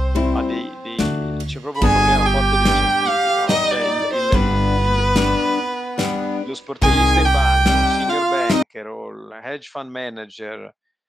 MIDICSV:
0, 0, Header, 1, 6, 480
1, 0, Start_track
1, 0, Tempo, 834492
1, 1051, Time_signature, 3, 2, 24, 8
1, 4962, End_track
2, 0, Start_track
2, 0, Title_t, "Violin"
2, 0, Program_c, 0, 40
2, 0, Note_on_c, 0, 72, 84
2, 551, Note_off_c, 0, 72, 0
2, 1009, Note_on_c, 0, 83, 77
2, 1056, Note_on_c, 0, 80, 119
2, 1065, Note_off_c, 0, 83, 0
2, 1296, Note_on_c, 0, 79, 108
2, 1305, Note_off_c, 0, 80, 0
2, 1771, Note_on_c, 0, 77, 106
2, 1780, Note_off_c, 0, 79, 0
2, 2009, Note_off_c, 0, 77, 0
2, 2013, Note_on_c, 0, 75, 103
2, 2136, Note_on_c, 0, 74, 94
2, 2145, Note_off_c, 0, 75, 0
2, 2374, Note_off_c, 0, 74, 0
2, 2380, Note_on_c, 0, 72, 92
2, 2500, Note_on_c, 0, 71, 104
2, 2509, Note_off_c, 0, 72, 0
2, 3694, Note_off_c, 0, 71, 0
2, 3928, Note_on_c, 0, 80, 127
2, 4168, Note_on_c, 0, 79, 111
2, 4177, Note_off_c, 0, 80, 0
2, 4655, Note_on_c, 0, 77, 90
2, 4664, Note_off_c, 0, 79, 0
2, 4895, Note_on_c, 0, 75, 102
2, 4903, Note_off_c, 0, 77, 0
2, 4962, Note_off_c, 0, 75, 0
2, 4962, End_track
3, 0, Start_track
3, 0, Title_t, "Accordion"
3, 0, Program_c, 1, 21
3, 0, Note_on_c, 1, 60, 71
3, 548, Note_off_c, 1, 60, 0
3, 1051, Note_on_c, 1, 68, 94
3, 1291, Note_on_c, 1, 67, 122
3, 1299, Note_off_c, 1, 68, 0
3, 2004, Note_on_c, 1, 63, 88
3, 2033, Note_off_c, 1, 67, 0
3, 2368, Note_on_c, 1, 60, 78
3, 2379, Note_off_c, 1, 63, 0
3, 2479, Note_on_c, 1, 59, 69
3, 2494, Note_off_c, 1, 60, 0
3, 2522, Note_off_c, 1, 59, 0
3, 2527, Note_on_c, 1, 60, 61
3, 2567, Note_on_c, 1, 59, 78
3, 2569, Note_off_c, 1, 60, 0
3, 3665, Note_off_c, 1, 59, 0
3, 3929, Note_on_c, 1, 68, 102
3, 4152, Note_off_c, 1, 68, 0
3, 4166, Note_on_c, 1, 67, 107
3, 4584, Note_off_c, 1, 67, 0
3, 4607, Note_on_c, 1, 67, 59
3, 4647, Note_on_c, 1, 65, 83
3, 4648, Note_off_c, 1, 67, 0
3, 4891, Note_on_c, 1, 63, 88
3, 4894, Note_off_c, 1, 65, 0
3, 4962, Note_off_c, 1, 63, 0
3, 4962, End_track
4, 0, Start_track
4, 0, Title_t, "Nylon-string guitar"
4, 0, Program_c, 2, 24
4, 85, Note_on_c, 2, 55, 66
4, 88, Note_on_c, 2, 60, 66
4, 94, Note_on_c, 2, 64, 68
4, 328, Note_off_c, 2, 55, 0
4, 329, Note_off_c, 2, 60, 0
4, 332, Note_off_c, 2, 64, 0
4, 568, Note_on_c, 2, 57, 66
4, 571, Note_on_c, 2, 62, 65
4, 574, Note_on_c, 2, 66, 69
4, 810, Note_off_c, 2, 57, 0
4, 811, Note_off_c, 2, 62, 0
4, 813, Note_off_c, 2, 66, 0
4, 1048, Note_on_c, 2, 50, 67
4, 1051, Note_on_c, 2, 59, 72
4, 1053, Note_on_c, 2, 62, 93
4, 1290, Note_off_c, 2, 50, 0
4, 1291, Note_off_c, 2, 59, 0
4, 1293, Note_off_c, 2, 62, 0
4, 1531, Note_on_c, 2, 55, 62
4, 1533, Note_on_c, 2, 59, 57
4, 1539, Note_on_c, 2, 62, 72
4, 1772, Note_off_c, 2, 55, 0
4, 1773, Note_off_c, 2, 59, 0
4, 1776, Note_off_c, 2, 62, 0
4, 2009, Note_on_c, 2, 55, 65
4, 2012, Note_on_c, 2, 59, 64
4, 2019, Note_on_c, 2, 74, 65
4, 2250, Note_off_c, 2, 55, 0
4, 2252, Note_off_c, 2, 59, 0
4, 2256, Note_off_c, 2, 74, 0
4, 2492, Note_on_c, 2, 55, 78
4, 2495, Note_on_c, 2, 59, 70
4, 2497, Note_on_c, 2, 62, 94
4, 2732, Note_off_c, 2, 55, 0
4, 2733, Note_off_c, 2, 59, 0
4, 2734, Note_off_c, 2, 62, 0
4, 2965, Note_on_c, 2, 55, 68
4, 2969, Note_on_c, 2, 62, 77
4, 2972, Note_on_c, 2, 59, 57
4, 3208, Note_off_c, 2, 55, 0
4, 3210, Note_off_c, 2, 62, 0
4, 3211, Note_off_c, 2, 59, 0
4, 3438, Note_on_c, 2, 55, 78
4, 3444, Note_on_c, 2, 62, 80
4, 3445, Note_on_c, 2, 59, 71
4, 3684, Note_off_c, 2, 55, 0
4, 3686, Note_off_c, 2, 59, 0
4, 3687, Note_off_c, 2, 62, 0
4, 3920, Note_on_c, 2, 51, 82
4, 3925, Note_on_c, 2, 60, 80
4, 3929, Note_on_c, 2, 63, 77
4, 4164, Note_off_c, 2, 51, 0
4, 4168, Note_off_c, 2, 60, 0
4, 4168, Note_off_c, 2, 63, 0
4, 4402, Note_on_c, 2, 55, 65
4, 4405, Note_on_c, 2, 60, 65
4, 4411, Note_on_c, 2, 63, 66
4, 4645, Note_off_c, 2, 55, 0
4, 4647, Note_off_c, 2, 60, 0
4, 4649, Note_off_c, 2, 63, 0
4, 4885, Note_on_c, 2, 55, 61
4, 4889, Note_on_c, 2, 60, 66
4, 4889, Note_on_c, 2, 63, 75
4, 4962, Note_off_c, 2, 55, 0
4, 4962, Note_off_c, 2, 60, 0
4, 4962, Note_off_c, 2, 63, 0
4, 4962, End_track
5, 0, Start_track
5, 0, Title_t, "Upright bass"
5, 0, Program_c, 3, 32
5, 0, Note_on_c, 3, 36, 104
5, 184, Note_off_c, 3, 36, 0
5, 569, Note_on_c, 3, 38, 88
5, 858, Note_off_c, 3, 38, 0
5, 1044, Note_on_c, 3, 31, 115
5, 1623, Note_off_c, 3, 31, 0
5, 2485, Note_on_c, 3, 31, 103
5, 3062, Note_off_c, 3, 31, 0
5, 3922, Note_on_c, 3, 36, 106
5, 4500, Note_off_c, 3, 36, 0
5, 4962, End_track
6, 0, Start_track
6, 0, Title_t, "Drums"
6, 89, Note_on_c, 9, 51, 52
6, 147, Note_off_c, 9, 51, 0
6, 567, Note_on_c, 9, 38, 62
6, 567, Note_on_c, 9, 51, 46
6, 625, Note_off_c, 9, 38, 0
6, 625, Note_off_c, 9, 51, 0
6, 806, Note_on_c, 9, 51, 54
6, 863, Note_off_c, 9, 51, 0
6, 1044, Note_on_c, 9, 49, 84
6, 1046, Note_on_c, 9, 36, 80
6, 1101, Note_off_c, 9, 49, 0
6, 1104, Note_off_c, 9, 36, 0
6, 1527, Note_on_c, 9, 38, 81
6, 1527, Note_on_c, 9, 51, 61
6, 1584, Note_off_c, 9, 38, 0
6, 1584, Note_off_c, 9, 51, 0
6, 2008, Note_on_c, 9, 38, 79
6, 2008, Note_on_c, 9, 51, 54
6, 2066, Note_off_c, 9, 38, 0
6, 2066, Note_off_c, 9, 51, 0
6, 2487, Note_on_c, 9, 36, 89
6, 2488, Note_on_c, 9, 51, 46
6, 2545, Note_off_c, 9, 36, 0
6, 2546, Note_off_c, 9, 51, 0
6, 2966, Note_on_c, 9, 38, 80
6, 2966, Note_on_c, 9, 51, 60
6, 3024, Note_off_c, 9, 38, 0
6, 3024, Note_off_c, 9, 51, 0
6, 3445, Note_on_c, 9, 38, 67
6, 3445, Note_on_c, 9, 51, 60
6, 3502, Note_off_c, 9, 38, 0
6, 3502, Note_off_c, 9, 51, 0
6, 3922, Note_on_c, 9, 51, 57
6, 3924, Note_on_c, 9, 36, 83
6, 3980, Note_off_c, 9, 51, 0
6, 3981, Note_off_c, 9, 36, 0
6, 4405, Note_on_c, 9, 38, 86
6, 4405, Note_on_c, 9, 51, 52
6, 4462, Note_off_c, 9, 38, 0
6, 4462, Note_off_c, 9, 51, 0
6, 4887, Note_on_c, 9, 38, 84
6, 4887, Note_on_c, 9, 51, 47
6, 4945, Note_off_c, 9, 38, 0
6, 4945, Note_off_c, 9, 51, 0
6, 4962, End_track
0, 0, End_of_file